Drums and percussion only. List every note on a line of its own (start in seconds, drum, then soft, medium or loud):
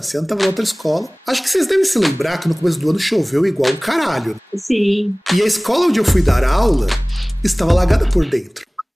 0.41 clap loud
2.04 clap loud
3.66 clap loud
5.28 clap loud
6.08 kick loud
6.08 closed hi-hat medium
6.08 crash loud
6.28 kick medium
6.28 closed hi-hat medium
6.49 closed hi-hat medium
6.69 closed hi-hat medium
6.74 closed hi-hat medium
6.79 closed hi-hat medium
6.84 closed hi-hat soft
6.89 clap loud
6.89 closed hi-hat medium
7.09 closed hi-hat soft
7.16 closed hi-hat medium
7.23 closed hi-hat medium
7.30 closed hi-hat medium
7.50 closed hi-hat medium
7.70 kick loud
7.70 closed hi-hat loud
7.90 kick medium
7.90 closed hi-hat medium
8.11 closed hi-hat medium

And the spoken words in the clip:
Esse ano tava na outra escola. Acho que vocês devem se lembrar que no começo do ano choveu igual um caralho. Né? Sim. E a escola onde eu fui dar aula estava alagada por dentro.